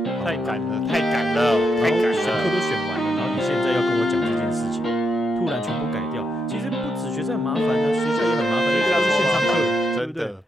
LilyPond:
<<
  \new Staff \with { instrumentName = "Viola" } { \time 4/4 \key c \dorian \tempo 4 = 72 r4 g'8 a'8 a'8 g'4 ees'8 | f'4. r2 r8 | r4 a'8 bes'8 c''2 | }
  \new Staff \with { instrumentName = "Clean electric guitar" } { \time 4/4 \key c \dorian <c g c'>4 <ees bes ees'>8. <bes f' bes'>8. <aes ees'>16 <ees bes ees'>4 <c g>16 | <c g c'>4 <ees bes ees'>8. <bes f' bes'>8. <aes ees'>16 <ees bes ees'>4 <c g>16 | <c g c'>4 <ees bes ees'>8. <bes f' bes'>8. <aes ees' aes'>8 <c g>16 <bes f' bes'>8. | }
>>